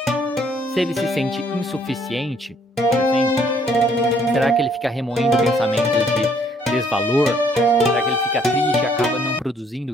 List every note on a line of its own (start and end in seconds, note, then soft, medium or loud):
0.07 0.38 D4 medium
0.07 0.39 D5 medium
0.37 0.99 C4 medium
0.37 0.97 C5 medium
0.97 2.13 G3 medium
0.97 1.88 G4 medium
1.87 2.17 A4 medium
2.77 2.92 A#3 medium
2.77 2.93 A#4 medium
2.77 2.92 A#4 medium
2.92 3.38 C4 medium
2.92 3.38 C5 medium
2.92 3.67 C5 medium
3.37 3.68 D4 medium
3.37 3.68 D5 medium
3.66 3.73 A#3 medium
3.66 4.52 A#4 medium
3.66 4.57 A#4 medium
3.75 3.80 A#3 medium
3.81 3.87 A#3 medium
3.88 3.96 A#3 soft
3.97 4.02 A#3 medium
4.04 4.10 A#3 soft
4.11 4.18 A#3 medium
4.19 4.26 A#3 soft
4.27 4.33 A#3 soft
4.34 4.41 A#3 medium
4.42 4.49 A#3 medium
5.10 5.18 C5 soft
5.16 5.32 A#3 medium
5.16 5.31 A#4 medium
5.16 5.47 A#4 medium
5.32 5.39 C4 medium
5.32 5.44 C5 medium
5.39 5.46 A#3 medium
5.45 5.77 C4 medium
5.45 5.74 C5 medium
5.45 5.78 C5 medium
5.76 5.84 D4 medium
5.76 6.36 D5 medium
5.76 6.21 D5 medium
5.85 5.91 D4 medium
5.93 5.99 D4 medium
6.00 6.06 D4 medium
6.07 6.14 D4 medium
6.16 6.22 D4 medium
6.22 6.29 D4 medium
6.22 6.36 D5 medium
6.59 6.66 F#5 medium
6.66 7.26 D#4 loud
6.66 7.26 D#5 medium
6.66 7.29 D#5 medium
7.26 7.57 D4 loud
7.26 7.56 D5 medium
7.26 7.57 D5 medium
7.56 7.80 A#3 medium
7.56 7.87 A#4 medium
7.56 7.86 A#4 medium
7.80 7.85 A4 medium
7.85 8.44 G4 loud
7.85 8.45 G5 medium
7.85 8.46 G5 medium
8.45 8.74 F#4 loud
8.45 8.76 F#5 medium
8.45 9.02 F#5 medium
8.74 8.98 D4 medium
8.74 9.07 D5 medium
8.99 9.03 F#4 medium
9.04 9.39 D#4 medium
9.04 9.39 D#5 medium